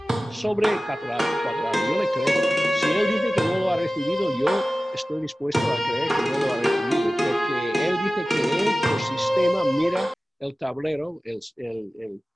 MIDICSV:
0, 0, Header, 1, 5, 480
1, 0, Start_track
1, 0, Tempo, 1094891
1, 41, Time_signature, 10, 3, 24, 8
1, 4444, End_track
2, 0, Start_track
2, 0, Title_t, "Qanun"
2, 0, Program_c, 0, 107
2, 0, Note_on_c, 0, 67, 72
2, 120, Note_off_c, 0, 67, 0
2, 280, Note_on_c, 0, 68, 71
2, 525, Note_on_c, 0, 70, 85
2, 761, Note_on_c, 0, 72, 93
2, 812, Note_off_c, 0, 68, 0
2, 995, Note_on_c, 0, 73, 97
2, 1021, Note_off_c, 0, 70, 0
2, 1021, Note_off_c, 0, 72, 0
2, 1031, Note_off_c, 0, 73, 0
2, 1033, Note_on_c, 0, 73, 75
2, 1064, Note_off_c, 0, 73, 0
2, 1066, Note_on_c, 0, 73, 77
2, 1097, Note_off_c, 0, 73, 0
2, 1099, Note_on_c, 0, 73, 65
2, 1126, Note_off_c, 0, 73, 0
2, 1128, Note_on_c, 0, 73, 77
2, 1158, Note_off_c, 0, 73, 0
2, 1159, Note_on_c, 0, 73, 65
2, 1238, Note_on_c, 0, 72, 91
2, 1264, Note_off_c, 0, 73, 0
2, 1480, Note_off_c, 0, 72, 0
2, 1482, Note_on_c, 0, 72, 82
2, 2183, Note_off_c, 0, 72, 0
2, 2431, Note_on_c, 0, 70, 90
2, 2673, Note_on_c, 0, 68, 68
2, 2712, Note_off_c, 0, 68, 0
2, 2714, Note_on_c, 0, 68, 50
2, 2741, Note_off_c, 0, 68, 0
2, 2743, Note_on_c, 0, 68, 61
2, 2778, Note_off_c, 0, 68, 0
2, 2780, Note_on_c, 0, 68, 54
2, 2809, Note_off_c, 0, 68, 0
2, 2811, Note_on_c, 0, 68, 66
2, 2845, Note_off_c, 0, 68, 0
2, 2847, Note_on_c, 0, 68, 54
2, 2911, Note_on_c, 0, 67, 75
2, 2927, Note_off_c, 0, 70, 0
2, 2937, Note_off_c, 0, 68, 0
2, 3031, Note_on_c, 0, 65, 80
2, 3151, Note_on_c, 0, 68, 92
2, 3177, Note_off_c, 0, 67, 0
2, 3394, Note_off_c, 0, 68, 0
2, 3396, Note_on_c, 0, 68, 84
2, 3621, Note_off_c, 0, 65, 0
2, 3641, Note_on_c, 0, 70, 88
2, 3668, Note_off_c, 0, 70, 0
2, 3669, Note_on_c, 0, 70, 67
2, 3697, Note_off_c, 0, 70, 0
2, 3699, Note_on_c, 0, 70, 76
2, 3734, Note_off_c, 0, 70, 0
2, 3736, Note_on_c, 0, 70, 63
2, 3764, Note_off_c, 0, 70, 0
2, 3766, Note_on_c, 0, 70, 71
2, 3797, Note_off_c, 0, 70, 0
2, 3799, Note_on_c, 0, 70, 65
2, 3871, Note_on_c, 0, 72, 82
2, 3927, Note_off_c, 0, 68, 0
2, 4295, Note_off_c, 0, 70, 0
2, 4444, Note_off_c, 0, 72, 0
2, 4444, End_track
3, 0, Start_track
3, 0, Title_t, "Violin"
3, 0, Program_c, 1, 40
3, 276, Note_on_c, 1, 68, 73
3, 761, Note_on_c, 1, 72, 82
3, 767, Note_off_c, 1, 68, 0
3, 996, Note_on_c, 1, 73, 97
3, 1003, Note_off_c, 1, 72, 0
3, 1473, Note_on_c, 1, 72, 77
3, 1480, Note_off_c, 1, 73, 0
3, 1507, Note_on_c, 1, 73, 69
3, 1513, Note_off_c, 1, 72, 0
3, 1541, Note_on_c, 1, 72, 84
3, 1547, Note_off_c, 1, 73, 0
3, 1957, Note_off_c, 1, 72, 0
3, 1960, Note_on_c, 1, 72, 68
3, 2183, Note_off_c, 1, 72, 0
3, 2435, Note_on_c, 1, 70, 89
3, 2664, Note_on_c, 1, 68, 73
3, 2670, Note_off_c, 1, 70, 0
3, 2698, Note_on_c, 1, 70, 56
3, 2705, Note_off_c, 1, 68, 0
3, 2729, Note_on_c, 1, 68, 67
3, 2735, Note_off_c, 1, 70, 0
3, 2905, Note_off_c, 1, 68, 0
3, 2907, Note_on_c, 1, 67, 72
3, 3023, Note_on_c, 1, 65, 66
3, 3030, Note_off_c, 1, 67, 0
3, 3149, Note_on_c, 1, 68, 77
3, 3156, Note_off_c, 1, 65, 0
3, 3391, Note_off_c, 1, 68, 0
3, 3394, Note_on_c, 1, 68, 72
3, 3620, Note_off_c, 1, 68, 0
3, 3633, Note_on_c, 1, 70, 72
3, 3878, Note_on_c, 1, 72, 89
3, 3885, Note_off_c, 1, 70, 0
3, 4444, Note_off_c, 1, 72, 0
3, 4444, End_track
4, 0, Start_track
4, 0, Title_t, "Darbuka"
4, 41, Note_on_c, 9, 64, 86
4, 85, Note_off_c, 9, 64, 0
4, 282, Note_on_c, 9, 63, 82
4, 326, Note_off_c, 9, 63, 0
4, 523, Note_on_c, 9, 63, 75
4, 567, Note_off_c, 9, 63, 0
4, 1003, Note_on_c, 9, 62, 26
4, 1047, Note_off_c, 9, 62, 0
4, 1480, Note_on_c, 9, 64, 92
4, 1524, Note_off_c, 9, 64, 0
4, 1718, Note_on_c, 9, 62, 24
4, 1762, Note_off_c, 9, 62, 0
4, 1959, Note_on_c, 9, 63, 72
4, 2003, Note_off_c, 9, 63, 0
4, 2438, Note_on_c, 9, 64, 89
4, 2482, Note_off_c, 9, 64, 0
4, 2677, Note_on_c, 9, 63, 73
4, 2721, Note_off_c, 9, 63, 0
4, 2918, Note_on_c, 9, 63, 65
4, 2962, Note_off_c, 9, 63, 0
4, 3643, Note_on_c, 9, 62, 23
4, 3687, Note_off_c, 9, 62, 0
4, 3761, Note_on_c, 9, 62, 22
4, 3805, Note_off_c, 9, 62, 0
4, 3882, Note_on_c, 9, 64, 92
4, 3926, Note_off_c, 9, 64, 0
4, 4126, Note_on_c, 9, 62, 22
4, 4170, Note_off_c, 9, 62, 0
4, 4364, Note_on_c, 9, 63, 54
4, 4408, Note_off_c, 9, 63, 0
4, 4444, End_track
5, 0, Start_track
5, 0, Title_t, "Riq"
5, 41, Note_on_c, 9, 54, 67
5, 85, Note_off_c, 9, 54, 0
5, 281, Note_on_c, 9, 54, 44
5, 325, Note_off_c, 9, 54, 0
5, 522, Note_on_c, 9, 54, 54
5, 565, Note_off_c, 9, 54, 0
5, 1482, Note_on_c, 9, 54, 60
5, 1526, Note_off_c, 9, 54, 0
5, 1963, Note_on_c, 9, 54, 58
5, 2007, Note_off_c, 9, 54, 0
5, 2444, Note_on_c, 9, 54, 65
5, 2488, Note_off_c, 9, 54, 0
5, 2918, Note_on_c, 9, 54, 56
5, 2962, Note_off_c, 9, 54, 0
5, 3163, Note_on_c, 9, 54, 19
5, 3207, Note_off_c, 9, 54, 0
5, 3407, Note_on_c, 9, 54, 18
5, 3451, Note_off_c, 9, 54, 0
5, 3643, Note_on_c, 9, 54, 19
5, 3687, Note_off_c, 9, 54, 0
5, 3763, Note_on_c, 9, 54, 17
5, 3806, Note_off_c, 9, 54, 0
5, 3884, Note_on_c, 9, 54, 58
5, 3927, Note_off_c, 9, 54, 0
5, 4127, Note_on_c, 9, 54, 18
5, 4171, Note_off_c, 9, 54, 0
5, 4369, Note_on_c, 9, 54, 50
5, 4413, Note_off_c, 9, 54, 0
5, 4444, End_track
0, 0, End_of_file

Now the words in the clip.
sobre Cuadraro. Yo le creo. Si él dice que no lo ha recibido, yo estoy dispuesto a creer que no lo ha recibido, porque él dice que él por sistema mira el tablero, el, el,